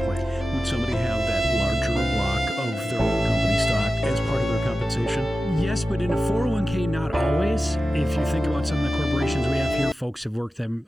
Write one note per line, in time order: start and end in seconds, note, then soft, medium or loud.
0.00 1.41 F1 medium
0.00 0.37 C3 medium
0.00 0.91 F3 medium
0.00 2.95 F3 medium
0.00 0.39 C4 soft
0.00 2.95 C4 medium
0.00 0.92 E4 medium
0.00 0.92 F4 medium
0.00 1.44 A4 medium
0.00 2.95 A4 medium
0.00 3.00 A4 medium
0.00 0.42 C5 medium
0.00 0.88 C5 medium
0.00 0.90 E5 medium
0.15 0.66 E4 soft
0.40 1.17 C4 medium
0.40 0.93 D5 medium
0.66 2.73 E4 soft
0.91 3.10 F3 medium
0.91 2.97 D4 medium
0.91 1.91 E4 medium
0.91 1.91 F4 soft
0.91 1.91 C5 medium
0.91 1.98 E5 loud
1.18 1.68 C4 soft
1.44 2.44 C2 medium
1.44 1.96 A4 medium
1.69 2.46 C4 soft
1.95 2.94 C4 medium
1.95 2.95 F4 medium
1.95 3.50 A4 medium
1.95 2.95 B4 medium
1.95 2.74 F5 medium
2.47 3.10 C4 soft
2.73 4.28 E4 soft
2.73 4.04 E5 medium
2.98 5.54 A1 medium
2.98 5.04 A2 medium
2.98 4.51 A2 medium
2.98 4.51 E3 medium
2.98 9.92 A3 medium
2.98 7.09 C#4 medium
2.98 3.98 C#4 medium
2.98 7.09 G4 medium
2.98 3.98 G4 medium
2.98 3.98 A4 medium
3.25 3.76 C#4 soft
3.51 4.02 A4 medium
3.77 4.54 C#4 soft
4.02 5.01 C#4 medium
4.02 5.02 G4 medium
4.02 5.57 A4 medium
4.02 5.02 B4 medium
4.02 4.82 C#5 medium
4.28 4.79 G4 soft
4.55 5.31 C#4 medium
4.80 6.34 G4 soft
4.80 5.84 A4 medium
5.06 7.13 A2 medium
5.06 6.05 C#4 medium
5.06 6.05 G4 medium
5.06 6.05 A4 medium
5.32 5.82 C#4 soft
5.57 7.09 A1 medium
5.57 6.09 A4 medium
5.83 6.60 C#4 soft
6.09 7.08 C#4 medium
6.09 7.09 G4 medium
6.09 7.65 A4 medium
6.09 7.09 A4 medium
6.35 6.87 G4 medium
6.61 7.24 C#4 soft
6.88 7.24 G4 medium
7.12 9.71 D2 medium
7.12 8.65 A2 medium
7.12 9.92 D3 medium
7.12 9.20 D3 medium
7.12 9.92 F3 medium
7.12 9.92 D4 medium
7.12 8.12 E4 medium
7.12 8.12 F4 medium
7.12 8.12 D5 loud
7.40 7.90 D4 soft
7.65 8.16 A4 medium
7.65 8.66 C5 medium
7.91 8.67 D4 soft
8.16 9.15 E4 medium
8.16 9.15 F4 medium
8.16 9.72 A4 medium
8.16 9.16 D5 medium
8.43 8.95 E4 medium
8.69 9.46 D4 medium
8.69 9.24 D5 medium
8.95 9.92 E4 medium
9.20 9.92 D3 medium
9.20 9.92 E4 medium
9.20 9.92 F4 medium
9.20 9.92 G4 medium
9.20 9.92 E5 medium
9.47 9.92 D4 medium
9.71 9.92 A1 medium
9.71 9.92 A4 medium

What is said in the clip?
plan. Would somebody have that larger block of their own company stock as part of their compensation? Yes, but in a 401k, not always. If you think about some of the corporations we have here, folks have worked them